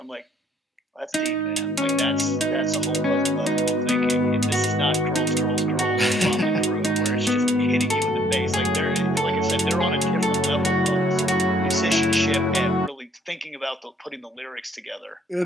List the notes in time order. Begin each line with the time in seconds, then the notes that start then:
1.14 G#2 D#3 G#3 B3 D#4 F#4, closed hi-hat
1.26 F#4, closed hi-hat
1.34 D#5
1.42 B4
1.56 closed hi-hat
1.77 C#4, closed hi-hat
1.89 closed hi-hat
1.99 closed hi-hat
2.20 closed hi-hat
2.41 D#4, closed hi-hat
2.74 closed hi-hat
2.83 closed hi-hat
2.95 closed hi-hat
3.04 C#4
3.25 closed hi-hat
3.46 D#4, closed hi-hat
3.58 closed hi-hat
3.68 closed hi-hat
3.89 B3, closed hi-hat
4.10 closed hi-hat
4.43 closed hi-hat
4.52 F#4, closed hi-hat
4.64 closed hi-hat
4.94 closed hi-hat
5.16 D#4, closed hi-hat
5.27 closed hi-hat
5.37 closed hi-hat
5.58 closed hi-hat
5.79 F#4, closed hi-hat
6.12 closed hi-hat
6.21 closed hi-hat
6.33 closed hi-hat
6.42 D#4
6.63 closed hi-hat
6.85 D#4, closed hi-hat
6.96 closed hi-hat
7.06 closed hi-hat
7.27 B3, closed hi-hat
7.48 closed hi-hat
7.81 closed hi-hat
7.90 F#2 C#3 F#3 A3 F#4 A4, closed hi-hat
8.02 E4, closed hi-hat
8.09 A3
8.32 closed hi-hat
8.42 C#5
8.54 G#4, closed hi-hat
8.65 closed hi-hat
8.75 closed hi-hat
8.96 closed hi-hat
9.17 A4, closed hi-hat
9.50 closed hi-hat
9.59 closed hi-hat
9.71 closed hi-hat
9.81 G#4
10.01 closed hi-hat
10.23 A4, closed hi-hat
10.34 closed hi-hat
10.44 closed hi-hat
10.65 F#4, closed hi-hat
10.86 closed hi-hat
11.19 closed hi-hat
11.28 F#4, closed hi-hat
11.40 closed hi-hat
11.70 closed hi-hat
11.92 E4, closed hi-hat
12.03 closed hi-hat
12.13 closed hi-hat
12.34 closed hi-hat
12.55 F#4, closed hi-hat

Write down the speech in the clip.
I'm like that's deep, man. Like that's that's a whole nother level of thinking. This is not girls, girls, girls, Motley Crew, where it's just hitting you in the face. Like they're like I said, they're on a different level of musicianship and really thinking about the, putting the lyrics together.